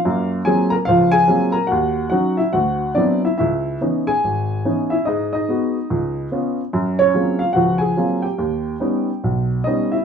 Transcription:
X:1
M:4/4
L:1/8
Q:"Swing" 1/4=144
K:F#dor
V:1 name="Upright piano"
[^E^e] z [Gg] [^A^a] [Ee] [Gg]2 [Aa] | [Ff]2 [Ff] [Ee] [Ff]2 [=D=d] [Ee] | [Ee]2 z [Gg]4 [Ee] | [Dd] [Dd]6 z |
z [Cc]2 [^E^e] [Ff] [Gg]2 [=G=g]- | [=G=g]4- [Gg] z [Dd] [Ee] |]
V:2 name="Upright piano"
[F,,^A,]2 [F,G,A,^B,^E] z [C,,^E,]2 [F,G,A,B,E] z | D,,2 [F,CD] z =D,,2 [F,B,=CE] z | C,,2 [E,B,CD] z G,,,2 [E,B,CD] z | G,,2 [G,B,F] z C,,2 [B,C^E] z |
F,,2 [F,G,^A,^B,^E] z [C,,^E,]2 [F,G,A,B,E] z | D,,2 [=G,B,CD] z B,,,2 [G,B,C] z |]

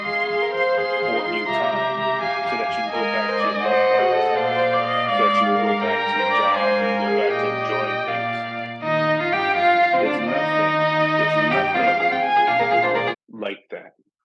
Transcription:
X:1
M:6/8
L:1/16
Q:3/8=83
K:Fm
V:1 name="Violin"
c'2 c'2 c'2 c'2 c'2 c'2 | b2 b2 b2 a2 a2 a2 | [K:Eb] a6 ^f6 | f6 f6 |
b6 a6 | g6 f4 z2 | E3 F G2 F3 C D2 | E8- E2 G2 |
F c A F z A F B A F B A |]
V:2 name="Violin"
f2 f2 f2 f2 f2 f2 | =e2 e2 e2 f2 f2 f2 | [K:Eb] e12 | d6 f6 |
g6 f6 | e6 d4 z2 | e3 f g2 f3 c d2 | e8- e2 g2 |
f3 g a2 f3 c d2 |]
V:3 name="Viola"
A3 B c2 A3 E F2 | G8- G2 z2 | [K:Eb] B3 c d2 c3 ^F =A2 | c3 d e2 d3 A B2 |
B3 c d2 c2 B2 A2 | G6 z6 | E3 F G2 F3 C D2 | E8- E2 G2 |
C A F C z F D A F D A F |]
V:4 name="Cello" clef=bass
F,,2 F,,2 F,,2 F,,2 F,,2 F,,2 | C,,2 C,,2 C,,2 F,,2 F,,2 F,,2 | [K:Eb] A,,6 =A,,6 | B,,6 A,,6 |
G,,6 A,,6 | B,,6 B,,4 z2 | E,,3 F,, G,,2 F,,3 C,, D,,2 | E,,8- E,,2 G,,2 |
F,, F,, F,, F,, z F,, B,, B,, B,, B,, B,, B,, |]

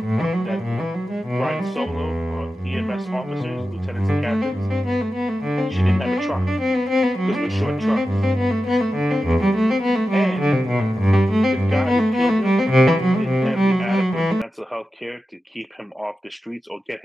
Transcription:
X:1
M:3/4
L:1/16
Q:1/4=102
K:Em
V:1 name="Cello" clef=bass
A,, E, F, G, ^A,, E, F, ^G, B,, ^D, =G, B, | E,,4 F,, A, G, F, D, B,, G,, F,, | [K:G] G,, D, A, C G,, C B, A, B, A, D, C | F,, F, B, D F,, D C B, C B, F, D |
G,, D, A, C G,, C B, A, B, A, D, C | E,, G, A, C B, A, G, F, D, C, B,, A,, | G,, G, A, C G,, C B, A, B, A, G, C | C, E, F, A, C, A, G, F, G, F, E, A, |]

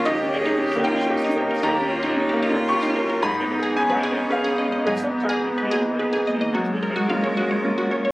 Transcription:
X:1
M:3/4
L:1/16
Q:1/4=112
K:F#
V:1 name="Synth pluck"
D z2 D z =G D z G D A A | D z2 D z =G D z G D A A | G z2 G z B G z B G d d | G z2 G z B G z B G d d |
F z A F e c F c z F c c |]
V:2 name="Cello"
=G2 ^G2 =G2 E2 D4 | =G2 E2 D2 E6 | D4 C8 | B,4 B,2 A,2 B,2 A,2 |
G,12 |]
V:3 name="Grand piano"
d6 =g6 | a8 c'4 | b4 g4 e4 | d8- d2 z2 |
z12 |]
V:4 name="Grand piano"
(3D,,2 C2 =G2 (3C2 A,2 C2 (3G2 C2 A,2 | (3D,,2 C2 =G2 (3C2 A,2 C2 (3G2 C2 A,2 | (3G,,2 B,2 G2 (3B,2 G,2 B,2 (3G2 B,2 G,2 | (3G,,2 B,2 G2 (3B,2 G,2 B,2 (3G2 B,2 G,2 |
F,,4 [A,CE]4 [A,CE]4 |]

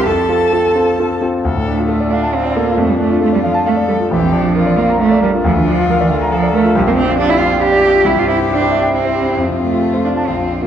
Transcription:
X:1
M:3/4
L:1/16
Q:1/4=136
K:F
V:1 name="Grand piano"
F,,2 [CFA]2 [CFA]2 [CFA]2 [CFA]2 [CFA]2 | [K:Dm] D,, A,, D F A d f a f d A F | F,, F, D F A d f a f d A F | B,,, F,, D F B d f b f d B F |
D,, D, D F B d f b f d B F | [K:F] B,,, F,, D F G d f g f d G F | C,, G,, C E G c e g e c G E | F,, C, C F A c f a B,,, F,, D F |]
V:2 name="Violin"
a8- a2 z2 | [K:Dm] A4 F8 | D4 F4 A4 | G4 F4 D4 |
F8 A4 | [K:F] G4 F4 D4 | G8 E4 | F8 F4 |]
V:3 name="Cello"
A8- A2 z2 | [K:Dm] z2 A,4 D2 C2 B,2 | A, G, A,2 A, G, F,2 A,2 G,2 | E,2 F,4 B,2 A,2 G,2 |
F, E, F,2 F, E, D,2 F,2 A,2 | [K:F] G, B, C2 D E F2 G4 | E F E2 D4 C4 | z2 A,4 D2 C3 B, |]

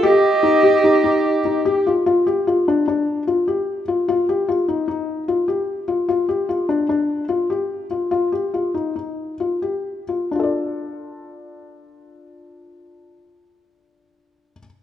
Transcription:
X:1
M:5/4
L:1/8
Q:1/4=147
K:Dphr
V:1 name="Flute"
e8 z2 | z8 z2 | z8 z2 | z8 z2 |
z8 z2 | z8 z2 | z8 z2 |]
V:2 name="Viola"
G8- G z | z8 z2 | z8 z2 | z8 z2 |
z8 z2 | z8 z2 | z8 z2 |]
V:3 name="Felt piano"
G2 E G E E2 E G F | F G F D D2 F G2 F | F G F E E2 F G2 F | F G F D D2 F G2 F |
F G F E E2 F G2 F | [DFAd]8- [DFAd]2- | [DFAd]8- [DFAd]2 |]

